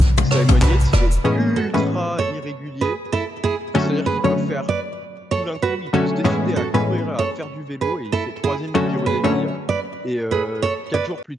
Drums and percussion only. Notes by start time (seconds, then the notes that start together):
0.00 low conga
0.18 mid tom, low bongo, shaker
0.31 cross-stick, open hi-hat
0.48 mid tom, low bongo, shaker
0.62 kick, cross-stick, clap, hi-hat pedal, high bongo, shaker
0.80 shaker
0.93 cross-stick, high bongo, shaker
1.11 shaker